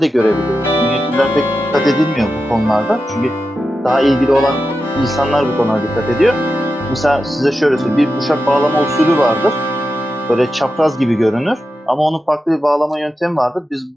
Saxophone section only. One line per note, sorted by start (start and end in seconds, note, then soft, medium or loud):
0.18 0.60 G3 medium
0.18 0.59 D4 medium
0.18 0.60 E4 medium
0.18 0.60 C5 medium
0.64 1.06 B3 medium
0.64 1.06 E4 medium
0.64 1.06 G4 medium
0.64 1.06 D5 loud
1.11 1.71 G3 medium
1.11 1.71 F4 medium
1.11 1.70 C5 medium
1.11 1.71 C#5 medium
1.71 2.14 G3 medium
1.71 2.14 C#4 medium
1.71 2.14 F4 medium
1.71 2.13 C5 medium
2.18 2.63 F3 medium
2.18 2.63 C4 medium
2.18 2.62 D4 medium
2.18 2.63 A4 medium
2.63 2.94 A3 medium
2.63 2.94 D4 medium
2.63 2.94 F4 medium
2.63 2.94 C5 medium
2.95 3.56 A3 medium
2.95 3.56 D4 medium
2.95 3.56 F4 medium
2.95 3.56 B4 medium
3.87 4.30 G3 medium
3.87 4.30 D4 medium
3.87 4.30 E4 medium
3.87 4.30 C5 medium
4.34 4.68 B3 medium
4.34 4.68 E4 medium
4.34 4.68 G4 medium
4.34 4.68 D5 loud
4.70 4.79 B4 medium
4.80 5.40 G3 medium
4.80 5.40 D4 medium
4.80 5.40 E4 medium
4.80 5.41 C5 loud
5.41 5.71 G3 medium
5.41 5.71 D4 medium
5.41 5.71 E4 medium
5.41 5.72 B4 medium
5.72 7.56 G3 medium
5.72 7.56 D4 medium
5.72 7.56 E4 medium
5.72 7.56 C5 medium
7.72 11.90 G3 medium
7.72 11.90 D4 medium
7.72 11.91 E4 medium
7.72 11.91 C5 medium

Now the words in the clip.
de görebiliyoruz. Minyatürler pek dikkat edilmiyor bu konularda. Çünkü daha ilgili olan insanlar bu konulara dikkat ediyor. Mesela size şöyle söyleyeyim. Bir kuşak bağlama usulü vardır. Böyle çapraz gibi görünür. Ama onun farklı bir bağlama yöntemi vardır. Biz